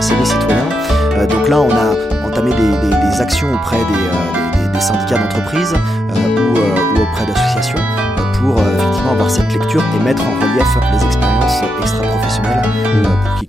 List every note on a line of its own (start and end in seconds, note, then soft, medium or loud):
0.00 0.56 A1 loud
0.00 0.46 A2 medium
0.00 0.46 E4 medium
0.09 0.47 E3 medium
0.09 0.49 A3 medium
0.09 0.19 B3 loud
0.09 0.48 B3 medium
0.09 0.48 C#4 medium
0.09 0.19 E4 loud
0.09 0.49 E4 medium
0.09 0.29 B4 medium
0.09 0.19 C#5 loud
0.09 0.19 A5 loud
0.30 0.70 G4 medium
0.30 0.49 D5 loud
0.48 0.69 E3 medium
0.48 0.89 A3 medium
0.48 0.59 B3 medium
0.48 0.70 B3 medium
0.48 0.70 C#4 loud
0.48 0.59 E4 medium
0.48 0.68 E4 loud
0.48 0.70 C#5 medium
0.48 0.59 C#5 medium
0.48 0.59 A5 loud
0.69 0.89 C#4 soft
0.69 0.89 E4 medium
0.69 0.90 G4 medium
0.69 0.89 E5 loud
0.89 1.77 D2 medium
0.89 1.28 D3 medium
0.89 1.47 A3 medium
0.89 1.10 D5 medium
1.11 1.23 F#4 medium
1.29 1.68 D3 medium
1.29 1.40 A3 medium
1.29 1.69 A3 medium
1.29 1.69 D4 loud
1.29 1.51 D4 medium
1.29 1.40 F#4 medium
1.29 1.69 F#4 loud
1.29 1.40 D5 loud
1.29 1.40 F#5 loud
1.52 1.70 D4 medium
1.69 1.90 D3 medium
1.69 1.80 A3 medium
1.69 1.91 A3 medium
1.69 1.91 D4 medium
1.69 1.90 D4 medium
1.69 1.80 F#4 loud
1.69 1.89 F#4 medium
1.69 1.80 D5 loud
1.69 1.80 F#5 loud
1.91 2.10 D4 medium
1.91 2.11 D4 soft
1.91 2.10 F#4 medium
2.10 2.40 D2 medium
2.10 2.88 D3 medium
2.10 2.50 D4 medium
2.33 2.88 D3 medium
2.51 2.86 C#2 medium
2.51 2.90 G2 medium
2.51 2.71 D4 medium
2.51 2.89 F5 medium
2.73 2.91 D4 medium
2.91 3.26 D2 medium
2.91 3.30 F#2 medium
2.91 3.11 D4 medium
2.91 3.29 F#5 loud
3.13 3.31 D4 medium
3.32 4.09 E2 medium
3.32 4.19 E2 medium
3.32 3.71 E4 medium
3.32 3.70 F5 medium
3.53 4.09 E3 medium
3.72 3.93 E3 medium
3.72 3.93 G3 medium
3.72 3.93 B3 loud
3.72 4.12 E4 medium
3.72 3.92 E4 loud
3.72 3.92 E5 medium
3.93 4.13 B3 soft
3.93 4.12 E4 medium
3.93 4.33 G4 medium
3.93 4.12 E5 medium
4.12 4.33 E3 medium
4.12 4.34 G3 medium
4.12 4.34 B3 medium
4.12 4.53 E4 medium
4.12 4.32 E4 loud
4.33 4.53 B3 medium
4.33 4.52 E4 medium
4.33 4.54 G4 medium
4.33 4.72 F5 medium
4.53 5.30 G2 medium
4.53 5.40 G2 medium
4.53 4.92 D4 medium
4.75 5.31 D3 medium
4.75 5.12 G5 loud
4.94 5.33 F#3 medium
4.94 5.34 D4 medium
5.15 5.55 G4 medium
5.15 5.53 F5 loud
5.35 5.73 G2 medium
5.35 5.75 D4 medium
5.55 5.75 G4 medium
5.55 5.74 D5 medium
5.74 6.52 A2 medium
5.74 6.62 A2 medium
5.74 6.15 E4 medium
5.74 5.87 E5 medium
6.15 6.35 E3 medium
6.15 6.36 A3 medium
6.15 6.36 C#4 loud
6.15 6.55 E4 medium
6.15 6.35 E4 loud
6.36 6.55 C#4 soft
6.36 6.55 E4 medium
6.36 6.76 G4 medium
6.55 6.76 E3 medium
6.55 6.76 A3 medium
6.55 6.76 C#4 medium
6.55 6.95 E4 medium
6.55 6.75 E4 loud
6.55 6.76 C#6 loud
6.76 6.96 C#4 soft
6.76 6.95 E4 medium
6.76 7.33 G4 medium
6.76 6.95 B5 loud
6.95 7.73 E2 medium
6.95 7.25 E2 medium
6.95 7.53 E4 medium
6.95 7.16 A5 medium
7.16 7.73 A3 medium
7.16 7.35 G5 medium
7.35 7.71 B2 medium
7.35 7.75 B2 medium
7.35 7.93 G4 medium
7.35 7.57 F#5 medium
7.57 8.13 C#4 medium
7.57 7.76 F5 medium
7.76 8.11 A2 medium
7.76 8.15 A2 medium
7.76 8.17 E4 medium
7.76 7.97 E5 medium
7.97 8.17 G4 medium
7.97 8.16 D#5 loud
8.17 8.46 G2 medium
8.17 8.95 G2 medium
8.17 8.75 B3 medium
8.17 9.35 D5 medium
8.57 8.92 F#2 medium
8.57 8.78 D3 medium
8.57 8.78 G3 medium
8.57 8.79 B3 medium
8.57 8.97 D4 medium
8.57 8.77 G4 loud
8.79 9.35 G3 medium
8.79 8.97 B3 medium
8.79 8.97 G4 medium
8.97 9.33 G2 medium
8.97 9.18 D3 medium
8.97 9.19 G3 medium
8.97 9.19 B3 loud
8.97 9.39 D4 medium
8.97 9.17 G4 medium
9.19 9.39 B3 medium
9.19 9.38 G4 medium
9.38 10.16 A2 medium
9.38 10.25 A2 medium
9.38 9.97 E4 medium
9.61 10.16 G3 medium
9.78 9.99 E3 medium
9.78 9.99 G3 medium
9.78 10.00 C#4 medium
9.78 9.98 E4 loud
9.78 10.37 G4 medium
9.99 10.57 C#4 medium
9.99 10.19 C#4 medium
9.99 10.19 E4 medium
10.19 10.40 E3 medium
10.19 10.40 G3 loud
10.19 10.41 C#4 loud
10.19 10.61 E4 medium
10.19 10.39 E4 medium
10.19 10.40 C#6 loud
10.40 10.60 C#4 soft
10.40 10.59 E4 medium
10.40 10.61 G4 medium
10.40 10.60 A5 loud
10.59 11.48 B1 loud
10.59 11.37 B2 medium
10.59 11.00 B3 medium
10.59 10.81 B5 loud
10.82 11.38 D4 medium
10.82 11.01 G5 medium
11.00 11.21 D3 medium
11.00 11.21 B3 medium
11.00 11.21 D4 medium
11.00 11.20 F#4 medium
11.00 11.22 E5 medium
11.21 11.40 B3 medium
11.21 11.41 D4 medium
11.21 11.40 F#4 medium
11.21 11.41 G5 loud
11.41 11.62 D3 medium
11.41 11.82 B3 medium
11.41 11.62 B3 medium
11.41 11.62 D4 loud
11.41 11.61 F#4 loud
11.41 11.62 F#5 medium
11.62 11.82 D4 medium
11.62 11.81 F#4 medium
11.62 11.81 D5 loud
11.82 12.69 A1 medium
11.82 12.59 A2 medium
11.82 12.40 A3 medium
11.82 12.03 E5 medium
12.03 12.60 E4 medium
12.03 12.22 G5 medium
12.23 12.62 B2 medium
12.23 12.63 C#4 medium
12.23 12.43 A5 loud
12.44 13.00 A3 medium
12.44 12.63 F#5 loud
12.63 13.02 A2 medium
12.63 13.04 C#4 medium
12.63 12.84 E5 medium
12.85 13.04 G4 medium
12.85 13.41 G5 loud
13.04 13.41 G1 loud
13.04 13.41 G2 medium
13.04 13.41 B3 medium
13.25 13.41 G3 medium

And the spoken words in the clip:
CV citoyen. donc là, on a entamé des, des, des actions auprès des, des, des syndicats d'entreprise ou, ou auprès d'associations pour effectivement avoir cette lecture et mettre en relief les expériences extra-professionnelles mmh. pour qu'ils